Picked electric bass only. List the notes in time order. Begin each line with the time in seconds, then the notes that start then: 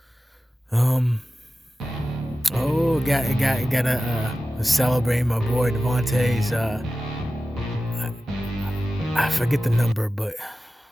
1.81 D1
2.00 D1
2.53 C2
3.25 G#1
3.61 D1
3.97 D1
4.33 D1
4.69 D1
4.87 D1
5.40 C2
6.13 G#1
6.49 D1
6.84 D1
7.20 D1
7.57 A#1
7.75 A#1
8.28 G1
9.00 D#2
9.36 A#1
9.73 A#1